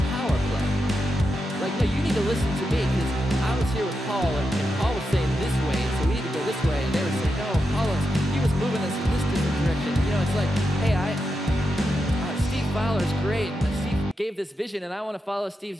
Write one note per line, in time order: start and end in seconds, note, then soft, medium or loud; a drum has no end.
0.00 0.15 G2 medium
0.00 0.15 D3 medium
0.00 0.16 G3 medium
0.00 0.15 B3 medium
0.00 0.14 D4 medium
0.00 0.13 G4 medium
0.00 crash medium
0.13 0.30 G3 medium
0.13 0.29 B3 medium
0.13 0.30 D4 medium
0.13 0.31 G4 medium
0.28 1.30 G1 loud
0.28 0.75 G2 medium
0.28 0.75 D3 loud
0.28 0.46 G3 medium
0.28 0.44 B3 medium
0.28 0.44 D4 medium
0.28 0.43 G4 loud
0.28 kick loud
0.28 crash medium
0.43 0.58 G3 medium
0.43 0.58 B3 medium
0.43 0.60 D4 medium
0.43 0.61 G4 medium
0.59 0.89 G3 medium
0.59 0.89 B3 medium
0.59 0.91 D4 medium
0.59 0.91 G4 medium
0.59 crash medium
0.89 1.50 G2 medium
0.89 1.51 D3 medium
0.89 1.19 G3 medium
0.89 1.19 B3 loud
0.89 1.20 D4 medium
0.89 1.20 G4 loud
0.89 snare loud
0.89 crash medium
1.20 muted overdriven electric guitar stroke medium
1.20 kick medium
1.20 crash medium
1.34 1.66 G3 medium
1.34 1.65 B3 medium
1.34 1.64 D4 medium
1.34 1.63 G4 medium
1.50 crash medium
1.64 1.78 G3 medium
1.64 1.78 B3 medium
1.64 1.80 D4 medium
1.64 1.81 G4 medium
1.78 2.06 G1 medium
1.78 2.11 G3 medium
1.78 2.10 B3 medium
1.78 2.12 D4 medium
1.78 2.12 G4 medium
1.78 kick loud
1.78 crash medium
2.10 2.36 D2 medium
2.10 2.56 G2 medium
2.10 2.56 D3 loud
2.10 2.27 G3 medium
2.10 2.25 B3 loud
2.10 2.26 D4 loud
2.10 2.24 G4 loud
2.10 snare loud
2.10 crash loud
2.25 2.39 G3 medium
2.25 2.39 B3 medium
2.25 2.42 D4 medium
2.25 2.42 G4 medium
2.40 2.57 G3 medium
2.40 2.56 B3 medium
2.40 2.56 D4 medium
2.40 2.54 G4 medium
2.40 kick medium
2.40 crash medium
2.55 2.70 G3 medium
2.55 2.70 B3 medium
2.55 2.71 D4 medium
2.55 2.72 G4 medium
2.69 3.72 C2 loud
2.69 3.29 C3 loud
2.69 2.99 G3 loud
2.69 2.88 C4 loud
2.69 2.86 E4 loud
2.69 2.84 G4 medium
2.69 kick loud
2.69 crash medium
2.85 3.00 C4 medium
2.85 3.02 E4 medium
2.85 3.03 G4 medium
3.00 3.31 G3 medium
3.00 3.31 C4 medium
3.00 3.32 E4 medium
3.00 3.33 G4 medium
3.00 crash medium
3.30 4.51 C3 medium
3.30 3.61 G3 loud
3.30 3.62 C4 medium
3.30 3.62 E4 loud
3.30 3.62 G4 loud
3.30 snare loud
3.30 crash medium
3.61 muted overdriven electric guitar stroke soft
3.61 kick medium
3.61 crash medium
3.76 4.08 C4 medium
3.76 4.07 E4 medium
3.76 4.05 G4 medium
3.92 crash medium
4.06 4.21 C4 medium
4.06 4.22 E4 medium
4.06 4.24 G4 medium
4.21 4.47 C2 loud
4.21 4.52 G3 medium
4.21 4.52 C4 medium
4.21 4.53 E4 medium
4.21 4.54 G4 medium
4.21 kick medium
4.21 crash medium
4.52 4.77 G2 medium
4.52 4.97 C3 loud
4.52 4.81 G3 medium
4.52 4.68 C4 medium
4.52 4.67 E4 loud
4.52 4.66 G4 loud
4.52 snare loud
4.52 crash medium
4.66 4.81 C4 medium
4.66 4.82 E4 medium
4.66 4.84 G4 medium
4.81 5.12 G3 medium
4.81 4.98 C4 medium
4.81 4.97 E4 medium
4.81 4.95 G4 medium
4.81 kick medium
4.81 crash medium
4.96 5.12 C4 medium
4.96 5.13 E4 medium
4.96 5.14 G4 medium
5.12 6.13 C2 loud
5.12 5.58 C3 medium
5.12 5.41 G3 medium
5.12 5.29 C4 loud
5.12 5.27 E4 loud
5.12 5.26 G4 loud
5.12 kick loud
5.12 crash medium
5.27 5.42 C4 medium
5.27 5.43 E4 medium
5.27 5.45 G4 medium
5.42 5.72 G3 medium
5.42 5.72 C4 medium
5.42 5.73 E4 medium
5.42 5.75 G4 medium
5.42 crash medium
5.72 6.33 C3 loud
5.72 6.03 G3 loud
5.72 6.03 C4 loud
5.72 6.03 E4 loud
5.72 6.04 G4 loud
5.72 snare loud
5.72 crash medium
6.03 muted overdriven electric guitar stroke medium
6.03 kick medium
6.03 crash medium
6.17 6.50 C4 medium
6.17 6.49 E4 medium
6.17 6.48 G4 medium
6.34 crash medium
6.49 6.63 C4 medium
6.49 6.64 E4 medium
6.49 6.65 G4 medium
6.63 6.89 C2 medium
6.63 6.94 G3 medium
6.63 6.94 C4 medium
6.63 6.94 E4 medium
6.63 6.96 G4 medium
6.63 kick medium
6.63 crash medium
6.93 7.19 G2 medium
6.93 7.39 C3 medium
6.93 7.23 G3 loud
6.93 7.11 C4 loud
6.93 7.09 E4 loud
6.93 7.08 G4 loud
6.93 snare loud
6.93 crash loud
7.09 7.23 C4 medium
7.09 7.25 E4 medium
7.09 7.26 G4 medium
7.23 7.55 G3 medium
7.23 7.41 C4 medium
7.23 7.39 E4 medium
7.23 7.38 G4 medium
7.23 kick loud
7.23 crash medium
7.38 7.54 C4 medium
7.38 7.53 E4 medium
7.38 7.57 G4 medium
7.54 8.55 G1 medium
7.54 8.13 G2 medium
7.54 8.00 D3 loud
7.54 7.72 G3 loud
7.54 7.71 B3 loud
7.54 7.70 D4 loud
7.54 7.69 G4 medium
7.54 kick loud
7.54 crash medium
7.69 7.83 G3 medium
7.69 7.85 B3 medium
7.69 7.86 D4 medium
7.69 7.87 G4 medium
7.84 8.15 G3 medium
7.84 8.15 B3 medium
7.84 8.15 D4 medium
7.84 8.16 G4 medium
7.84 crash medium
8.13 9.34 G2 medium
8.13 8.75 D3 loud
8.13 8.45 G3 loud
8.13 8.45 B3 loud
8.13 8.45 D4 loud
8.13 8.45 G4 loud
8.13 snare loud
8.13 crash medium
8.45 muted overdriven electric guitar stroke soft
8.45 kick medium
8.45 crash medium
8.59 8.92 G3 medium
8.59 8.91 B3 medium
8.59 8.90 D4 medium
8.59 8.88 G4 medium
8.75 crash medium
8.89 9.04 G3 medium
8.89 9.05 B3 medium
8.89 9.06 D4 medium
8.89 9.07 G4 medium
9.04 9.31 G1 medium
9.04 9.35 G3 medium
9.04 9.36 B3 medium
9.04 9.37 D4 medium
9.04 9.37 G4 medium
9.04 kick medium
9.04 crash medium
9.34 9.61 D2 medium
9.34 9.95 G2 medium
9.34 9.81 D3 medium
9.34 9.52 G3 loud
9.34 9.51 B3 medium
9.34 9.50 D4 loud
9.34 9.49 G4 loud
9.34 snare loud
9.34 crash medium
9.50 9.65 G3 medium
9.50 9.66 B3 medium
9.50 9.67 D4 medium
9.50 9.68 G4 medium
9.65 9.82 G3 medium
9.65 9.81 B3 medium
9.65 9.80 D4 medium
9.65 9.79 G4 medium
9.65 kick medium
9.65 crash medium
9.80 9.95 G3 medium
9.80 9.96 B3 medium
9.80 9.96 D4 medium
9.80 9.97 G4 medium
9.95 10.97 G1 loud
9.95 10.41 G2 medium
9.95 10.42 D3 medium
9.95 10.12 G3 loud
9.95 10.12 B3 loud
9.95 10.10 D4 loud
9.95 10.10 G4 loud
9.95 kick loud
9.95 crash medium
10.11 10.25 G3 medium
10.11 10.27 B3 medium
10.11 10.28 D4 medium
10.11 10.29 G4 medium
10.26 10.57 G3 medium
10.26 10.57 B3 medium
10.26 10.58 D4 medium
10.26 10.58 G4 medium
10.26 crash medium
10.56 11.18 G2 loud
10.56 11.18 D3 medium
10.56 10.86 G3 loud
10.56 10.87 B3 loud
10.56 10.87 D4 loud
10.56 10.87 G4 medium
10.56 snare loud
10.56 crash medium
10.87 muted overdriven electric guitar stroke medium
10.87 kick medium
10.87 crash medium
11.02 11.33 G3 medium
11.02 11.32 B3 medium
11.02 11.31 D4 medium
11.02 11.30 G4 medium
11.17 crash medium
11.31 11.45 G3 medium
11.31 11.47 B3 medium
11.31 11.48 D4 medium
11.31 11.49 G4 medium
11.47 11.73 G1 medium
11.47 11.78 G3 medium
11.47 11.78 B3 medium
11.47 11.79 D4 medium
11.47 11.79 G4 medium
11.47 kick medium
11.47 crash medium
11.77 12.04 D2 medium
11.77 12.24 G2 medium
11.77 12.24 D3 medium
11.77 11.95 G3 medium
11.77 11.95 B3 medium
11.77 11.93 D4 loud
11.77 11.92 G4 loud
11.77 snare loud
11.77 crash loud
11.93 12.07 G3 medium
11.93 12.08 B3 medium
11.93 12.09 D4 medium
11.93 12.10 G4 medium
12.08 12.26 G3 medium
12.08 12.25 B3 medium
12.08 12.24 D4 medium
12.08 12.23 G4 medium
12.08 kick medium
12.08 crash medium
12.24 12.39 G3 medium
12.24 12.39 B3 medium
12.24 12.38 D4 medium
12.24 12.38 G4 medium
12.39 13.41 G1 medium
12.39 13.61 G2 medium
12.39 13.31 D3 medium
12.39 13.00 G3 medium
12.39 13.01 B3 loud
12.39 13.02 D4 loud
12.39 13.03 G4 loud
12.39 kick loud
12.39 open hi-hat soft
12.39 crash loud
12.99 13.62 G3 medium
12.99 13.62 B3 medium
12.99 13.64 D4 medium
12.99 13.64 G4 medium
12.99 snare loud
12.99 open hi-hat medium
13.61 13.87 D2 medium
13.61 14.11 G2 medium
13.61 14.11 D3 medium
13.61 14.11 G3 medium
13.61 14.11 B3 medium
13.61 14.11 D4 medium
13.61 14.11 G4 medium
13.61 kick loud
13.61 open hi-hat soft
13.92 14.11 G2 medium
13.92 kick medium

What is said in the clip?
power play. Like, no, you need to listen to me because I was here with Paul and, and Paul was saying this way, and so we need to go this way. And they were saying, no, Apollos, he was moving us in this different direction. And you know, it's like, hey, I, uh, Steve Fowler's great, and Steve gave this vision, and I want to follow Steve's